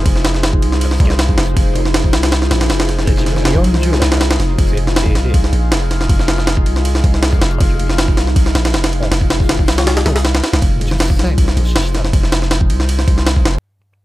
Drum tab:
RD |x-x-x-x-x-x-x-x-|x-x-x-xxx-xxxxx-|x-x-x-x-x-xxx-x-|x-x-x-x-x-x-x-x-|
SD |-oooo--o-o-oo-o-|---oo-oooooooooo|-oooo--o-oooooo-|---oo-o--o--o-oo|
BD |o----o----o--o--|o----o----------|o----o----------|o----o--o-------|

RD |x-x-x-x-x-x-x-x-|x-x-x-x-x-xxxxx-|x-x-x-xxxxxxx-xx|x-x-x-x-x-x-x-x-|
SD |-oooo--o-o-oo-o-|---oo-oo-ooooo-o|o-o-o-oooooooooo|---oo-o--o--o-oo|
BD |o----o----o--o--|o----o--o-------|-o-o-o----------|o----o--o-------|

RD |x-x-x-x-x-x-x-x-|
SD |-oooo--o-o-oo-o-|
BD |o----o----o--o--|